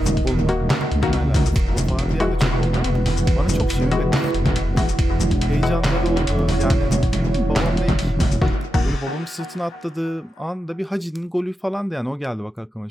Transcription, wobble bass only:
0, 0, Header, 1, 2, 480
1, 0, Start_track
1, 0, Tempo, 428571
1, 1745, Time_signature, 4, 2, 24, 8
1, 12235, End_track
2, 0, Start_track
2, 0, Title_t, "Wobble bass"
2, 0, Program_c, 0, 39
2, 0, Note_on_c, 0, 27, 101
2, 766, Note_off_c, 0, 27, 0
2, 1025, Note_on_c, 0, 37, 94
2, 1727, Note_off_c, 0, 37, 0
2, 1745, Note_on_c, 0, 28, 101
2, 3167, Note_off_c, 0, 28, 0
2, 3184, Note_on_c, 0, 28, 100
2, 4606, Note_off_c, 0, 28, 0
2, 4865, Note_on_c, 0, 28, 97
2, 5567, Note_off_c, 0, 28, 0
2, 5585, Note_on_c, 0, 28, 100
2, 7007, Note_off_c, 0, 28, 0
2, 7025, Note_on_c, 0, 28, 101
2, 8447, Note_off_c, 0, 28, 0
2, 8464, Note_on_c, 0, 28, 97
2, 9406, Note_off_c, 0, 28, 0
2, 9425, Note_on_c, 0, 27, 97
2, 9563, Note_off_c, 0, 27, 0
2, 9790, Note_on_c, 0, 27, 102
2, 10014, Note_off_c, 0, 27, 0
2, 12235, End_track
0, 0, End_of_file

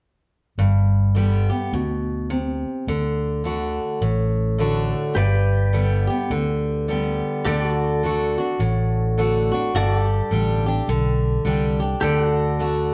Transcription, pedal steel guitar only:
0, 0, Header, 1, 2, 480
1, 0, Start_track
1, 0, Key_signature, 1, "major"
1, 0, Tempo, 571973
1, 493, Time_signature, 4, 2, 24, 8
1, 10851, End_track
2, 0, Start_track
2, 0, Title_t, "Pedal steel guitar"
2, 0, Program_c, 0, 26
2, 4322, Note_on_c, 0, 67, 62
2, 4333, Note_on_c, 0, 71, 59
2, 4344, Note_on_c, 0, 74, 57
2, 6230, Note_off_c, 0, 67, 0
2, 6236, Note_off_c, 0, 71, 0
2, 6242, Note_off_c, 0, 74, 0
2, 6255, Note_on_c, 0, 67, 66
2, 6261, Note_on_c, 0, 69, 65
2, 6272, Note_on_c, 0, 74, 64
2, 6423, Note_off_c, 0, 67, 0
2, 6423, Note_on_c, 0, 66, 66
2, 8155, Note_off_c, 0, 66, 0
2, 8158, Note_off_c, 0, 69, 0
2, 8164, Note_off_c, 0, 74, 0
2, 8189, Note_on_c, 0, 66, 61
2, 8196, Note_on_c, 0, 69, 65
2, 8205, Note_on_c, 0, 74, 57
2, 8357, Note_off_c, 0, 66, 0
2, 8357, Note_on_c, 0, 67, 61
2, 10075, Note_off_c, 0, 67, 0
2, 10078, Note_on_c, 0, 67, 57
2, 10079, Note_off_c, 0, 69, 0
2, 10088, Note_off_c, 0, 74, 0
2, 10089, Note_on_c, 0, 69, 61
2, 10105, Note_on_c, 0, 74, 66
2, 10246, Note_off_c, 0, 67, 0
2, 10246, Note_on_c, 0, 66, 57
2, 10851, Note_off_c, 0, 66, 0
2, 10851, Note_off_c, 0, 69, 0
2, 10851, Note_off_c, 0, 74, 0
2, 10851, End_track
0, 0, End_of_file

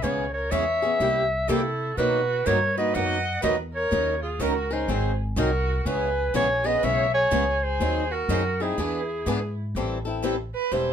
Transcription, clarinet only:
0, 0, Header, 1, 2, 480
1, 0, Start_track
1, 0, Tempo, 485830
1, 27, Time_signature, 4, 2, 24, 8
1, 10798, End_track
2, 0, Start_track
2, 0, Title_t, "Clarinet"
2, 0, Program_c, 0, 71
2, 33, Note_on_c, 0, 73, 85
2, 332, Note_off_c, 0, 73, 0
2, 338, Note_on_c, 0, 73, 84
2, 510, Note_on_c, 0, 76, 102
2, 524, Note_off_c, 0, 73, 0
2, 1471, Note_on_c, 0, 69, 82
2, 1486, Note_off_c, 0, 76, 0
2, 1950, Note_off_c, 0, 69, 0
2, 1956, Note_on_c, 0, 71, 92
2, 2440, Note_on_c, 0, 73, 101
2, 2455, Note_off_c, 0, 71, 0
2, 2739, Note_off_c, 0, 73, 0
2, 2749, Note_on_c, 0, 75, 86
2, 2918, Note_on_c, 0, 78, 97
2, 2933, Note_off_c, 0, 75, 0
2, 3390, Note_off_c, 0, 78, 0
2, 3396, Note_on_c, 0, 75, 90
2, 3532, Note_off_c, 0, 75, 0
2, 3707, Note_on_c, 0, 73, 85
2, 4149, Note_off_c, 0, 73, 0
2, 4176, Note_on_c, 0, 68, 79
2, 4365, Note_on_c, 0, 70, 95
2, 4380, Note_off_c, 0, 68, 0
2, 4671, Note_on_c, 0, 72, 82
2, 4686, Note_off_c, 0, 70, 0
2, 5109, Note_off_c, 0, 72, 0
2, 5328, Note_on_c, 0, 70, 84
2, 5757, Note_off_c, 0, 70, 0
2, 5757, Note_on_c, 0, 70, 70
2, 5798, Note_on_c, 0, 71, 97
2, 5813, Note_off_c, 0, 70, 0
2, 6277, Note_off_c, 0, 71, 0
2, 6284, Note_on_c, 0, 73, 107
2, 6583, Note_on_c, 0, 75, 98
2, 6597, Note_off_c, 0, 73, 0
2, 6760, Note_on_c, 0, 76, 110
2, 6775, Note_off_c, 0, 75, 0
2, 7052, Note_off_c, 0, 76, 0
2, 7058, Note_on_c, 0, 73, 101
2, 7541, Note_on_c, 0, 72, 89
2, 7556, Note_off_c, 0, 73, 0
2, 8031, Note_on_c, 0, 70, 87
2, 8046, Note_off_c, 0, 72, 0
2, 8520, Note_on_c, 0, 68, 75
2, 8534, Note_off_c, 0, 70, 0
2, 9467, Note_off_c, 0, 68, 0
2, 10798, End_track
0, 0, End_of_file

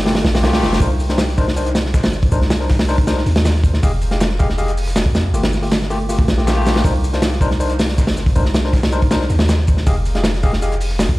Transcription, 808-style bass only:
0, 0, Header, 1, 2, 480
1, 0, Start_track
1, 0, Key_signature, -3, "minor"
1, 0, Tempo, 377358
1, 1030, Time_signature, 4, 2, 24, 8
1, 14231, End_track
2, 0, Start_track
2, 0, Title_t, "808-style bass"
2, 0, Program_c, 0, 38
2, 0, Note_on_c, 0, 31, 102
2, 290, Note_off_c, 0, 31, 0
2, 309, Note_on_c, 0, 34, 93
2, 550, Note_on_c, 0, 36, 107
2, 569, Note_off_c, 0, 34, 0
2, 790, Note_on_c, 0, 29, 101
2, 809, Note_off_c, 0, 36, 0
2, 1007, Note_off_c, 0, 29, 0
2, 1022, Note_on_c, 0, 36, 101
2, 2594, Note_on_c, 0, 31, 103
2, 2613, Note_off_c, 0, 36, 0
2, 2931, Note_off_c, 0, 31, 0
2, 2951, Note_on_c, 0, 36, 101
2, 4132, Note_off_c, 0, 36, 0
2, 4151, Note_on_c, 0, 39, 94
2, 4852, Note_off_c, 0, 39, 0
2, 4876, Note_on_c, 0, 29, 99
2, 6434, Note_on_c, 0, 41, 104
2, 6453, Note_off_c, 0, 29, 0
2, 6771, Note_off_c, 0, 41, 0
2, 6788, Note_on_c, 0, 31, 100
2, 7970, Note_off_c, 0, 31, 0
2, 7989, Note_on_c, 0, 34, 94
2, 8691, Note_off_c, 0, 34, 0
2, 8708, Note_on_c, 0, 36, 102
2, 10275, Note_on_c, 0, 31, 106
2, 10294, Note_off_c, 0, 36, 0
2, 10611, Note_off_c, 0, 31, 0
2, 10636, Note_on_c, 0, 36, 102
2, 11814, Note_off_c, 0, 36, 0
2, 11830, Note_on_c, 0, 39, 93
2, 12532, Note_off_c, 0, 39, 0
2, 12552, Note_on_c, 0, 29, 101
2, 14106, Note_on_c, 0, 41, 106
2, 14125, Note_off_c, 0, 29, 0
2, 14231, Note_off_c, 0, 41, 0
2, 14231, End_track
0, 0, End_of_file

